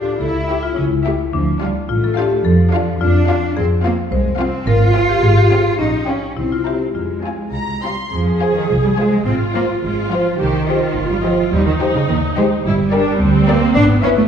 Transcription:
Already playing: D4 F4 G4 F5
0.21 C#2 E4 A4
0.49 E4 G4 E5
0.63 F4
0.76 C#2 C#4 E4
1.05 A3 E4 G4 E5
1.33 D2 F3 D4
1.62 G3 D4 F4 F5
1.89 A1 A3 F4
2.04 A4
2.17 D4 F4 G4 F5
2.45 F2 F3 A4
2.72 D4 F4 F5
3.01 F2 D4 F4
3.29 D4 F4 F5
3.57 F2 C4 G#4
3.84 A#3 C4 F4 F5
4.12 C2 G#3 C5
4.39 C4 F4 F5
4.67 G#1 F4 A#4
4.95 C4 F4 F5
5.09 G4
5.22 G#1 G#4
5.38 G4
5.50 C4 F4 G#4 F5
5.79 A#1 C#4 D#4
6.08 C#4 F4 G5
6.37 C2 C4 E4
6.52 F4
6.66 C4 E4 G4 A#5
6.95 F2 G#3 F4
7.24 C4 F4 G#5
7.53 C2 A#5
7.83 G3 C4 F4 C6
8.12 F2 F3 G#4
8.42 F4 G#4 C5 G#5
8.56 D#3
8.69 C2 F3
8.84 G3
8.98 G#3 F4 G#4 C5 G#5
9.26 G#1 C4 F4
9.55 A#3 F4 C5 F5
9.82 G#1 G#3 F4
10.11 F3 F4 C5 F5
10.39 C2 D#3 G4
10.68 F4 G4 C5 D#5
10.96 G1
11.10 G3
11.24 F3 G4 C5 D#5
11.52 D#2 G3 D#4
11.66 D#3
11.80 F3 G4 C5 D#5
11.95 C#3
12.08 D#2 D#3
12.37 G#3 G4 C5 D#5
12.64 G1 G3 E4
12.92 D4 G4 A#4 D5
13.20 D2 C4
13.47 A#3 G4 A#4 D5
13.75 G#1 B3 D4
14.03 C#4 E4 B4 E5
14.17 A3

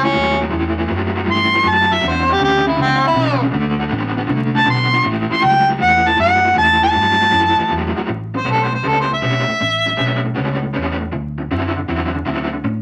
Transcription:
Already playing: C#2
0.03 A2 E3 C#4
0.14 D#2 A2 F#3
0.39 A2 F#3
0.52 E2 A2 E3
0.77 A2 E3
0.90 F#2 A2 F#3
1.15 A2 F#3
1.27 G2 A2 E3
1.31 C6
1.54 A2 E3
1.64 F#2 A2 F#3
1.68 A5
1.91 A2 F#3 E5
2.03 E2 B2
2.08 C5
2.27 E2 B2
2.33 G4
2.40 D2 E2 C#3 G4
2.66 E2 C#3 E4
2.77 C#2 E2 B2
2.81 C4
3.02 E2 B2
3.08 E4
3.16 B1 E2 C#3
3.41 E2 C#3
3.52 D2 D3 A3
3.79 D3 A3
3.91 A1 D3 B3
4.17 D3 B3
4.29 C2 D3 A3
4.54 D3 A3 A5
4.67 B1 D3 B3 C6
4.94 D3 B3
5.05 A1 A2 E3
5.30 A2 E3 C6
5.43 C#2 A2 F#3 G5
5.68 A2 F#3
5.80 E2 A2 E3 F#5
6.06 A2 E3 A5
6.19 F#2 A2 F#3 F#5
6.44 A2 F#3
6.56 E2 A2 E3 A5
6.81 A2 E3 A5
6.95 G2 A2 F#3
7.21 A2 F#3
7.32 F#2 A2 E3
7.58 A2 E3
7.70 E2 A2 F#3
7.97 A2 F#3, muted fingered electric bass stroke
8.08 A1, muted overdriven electric guitar stroke
8.34 C5, muted overdriven electric guitar stroke
8.45 B1 A2 G3 B3 C#4
8.51 A4
8.63 C5
8.71 C5, muted overdriven electric guitar stroke
8.83 C#2 A2 G3 B3 C#4
8.88 A4
9.00 C5
9.09 muted overdriven electric guitar stroke
9.14 E5
9.22 B1 A2 G3 B3 C#4
9.47 muted overdriven electric guitar stroke
9.60 A1, muted overdriven electric guitar stroke
9.86 muted overdriven electric guitar stroke
9.97 B1 A2 G3 B3 C#4
10.23 muted overdriven electric guitar stroke
10.34 C#2 A2 G3 B3 C#4
10.61 muted overdriven electric guitar stroke
10.73 E2 A2 G3 B3 C#4
10.99 muted overdriven electric guitar stroke
11.12 D2, muted overdriven electric guitar stroke
11.38 muted overdriven electric guitar stroke
11.51 F#2 D3 F#3 C4 E4
11.76 muted overdriven electric guitar stroke
11.88 E2 D3 F#3 C4 E4
12.14 muted overdriven electric guitar stroke
12.25 D2 D3 F#3 C4 E4
12.51 muted overdriven electric guitar stroke
12.64 A2, muted overdriven electric guitar stroke

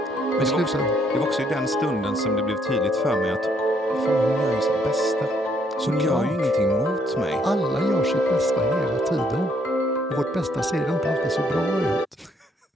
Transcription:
Already playing: C#2 D#4 G#4
0.16 C4 C6 C#6
0.32 C5 D#6
0.63 C#5 C6 G#6
0.79 C5 C#6
1.10 D#4 C#5 C6
1.25 G#4 C6 G#6
1.57 D#4 D#5 C6
1.72 G#4 G#5 C6
2.03 C4 C6 C#6
2.19 C5 D#6
2.50 C#5 C6 G#6
2.65 A2 E4 C5 D6
2.97 E4 D5 C6
3.12 A4 C6 A6
3.43 E4 E5 C6
3.58 A4 A5 C6
3.90 C4 C6 D6
4.05 C5 E6
4.36 D5 C6 A6
4.52 C5 D6
4.83 E4 D5 C6
4.99 A4 C6 A6
5.30 E4 E5 C6
5.45 A4 A5 C6
5.76 C4 C6 D6
5.92 C5 E6
6.23 D5 C6 A6
6.38 C2 E4 C5 D5 D6
6.54 C5
6.70 D5 C6
6.85 E4 C6 G6
7.01 G4
7.16 E5 C6
7.32 E4 G5 C6
7.47 G4
7.63 C6 D6
7.79 C4 C5 E6
7.94 C5
8.09 C6 G6
8.25 C5 D5 D6
8.40 C5
8.56 D5 C6
8.72 E4 C6 G6
8.87 G4
9.03 E5 C6
9.18 E4 G5 C6
9.34 G4
9.49 C6 D6
9.65 C4 C5 E6
9.80 C5
9.96 C6 G6
10.10 E2 G4 A4 D5 D6
10.27 B4
10.42 B4 B5
10.58 G4 G5 G6
10.74 A4
10.89 D5 B5
11.05 G4 E5 A6
11.21 A4
11.36 G5 D6
11.51 D4 A4 E6
11.68 B4
11.83 G5 G6
11.98 A4 D5 D6

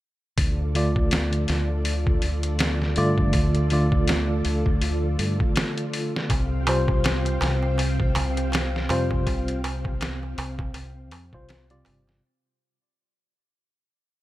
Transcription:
0.38 D2 F4 A4 D5, kick, open hi-hat
0.75 D3 A3 F4 D5, open hi-hat
0.96 kick
1.11 snare, open hi-hat
1.33 closed hi-hat
1.48 D2, snare, open hi-hat
1.85 open hi-hat
2.07 kick
2.22 D2, open hi-hat
2.43 closed hi-hat
2.59 snare, open hi-hat
2.82 snare
2.96 G2 D3 A3 F4 D5, open hi-hat
3.18 kick
3.33 D2, kick, open hi-hat
3.55 closed hi-hat
3.70 D3 A3 F4 D5, open hi-hat
3.92 kick
4.08 snare, open hi-hat
4.45 D2, open hi-hat
4.66 kick
4.82 D2, open hi-hat
5.19 G2, open hi-hat
5.40 kick
5.56 snare, open hi-hat
5.78 closed hi-hat
5.93 open hi-hat
6.16 snare
6.30 C2 C4 C5 F5 G5, kick, open hi-hat, darbuka tek
6.67 C3 G3 F4 C5, open hi-hat, darbuka tek
6.88 kick, darbuka tek
7.04 snare, open hi-hat, darbuka tek
7.25 closed hi-hat, darbuka tek
7.41 C2, snare, open hi-hat, darbuka tek
7.63 darbuka tek
7.78 open hi-hat, darbuka tek
8.00 kick
8.15 C2, open hi-hat, darbuka tek, darbuka dum
8.37 closed hi-hat, darbuka tek
8.52 snare, open hi-hat, darbuka tek
8.76 snare
8.89 F2 C3 G3 F4 C5, open hi-hat, darbuka tek
9.10 kick, darbuka tek
9.27 C2, kick, open hi-hat, darbuka tek
9.48 closed hi-hat
9.64 open hi-hat, darbuka tek
9.84 kick, darbuka tek
10.01 snare, open hi-hat, darbuka tek
10.23 darbuka tek
10.38 C2, open hi-hat, darbuka tek
10.59 kick, darbuka tek
10.74 C2, open hi-hat, darbuka tek
11.11 F2, open hi-hat, darbuka tek
11.33 C2 C3 G3 F4 C5, kick, darbuka tek
11.49 snare, open hi-hat, darbuka tek
11.70 C3 G3 F4 D5, closed hi-hat, darbuka dum
11.85 G1, open hi-hat, darbuka tek, darbuka dum
12.07 snare, darbuka tek

